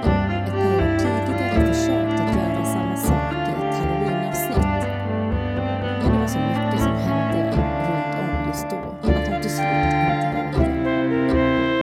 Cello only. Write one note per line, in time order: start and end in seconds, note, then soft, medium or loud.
0.06 1.53 G2 medium
1.56 2.84 A2 medium
3.06 4.53 D3 medium
4.57 6.03 G2 medium
6.06 7.57 A2 medium
7.56 8.87 D3 medium
9.06 10.59 D3 medium
10.58 11.81 C3 medium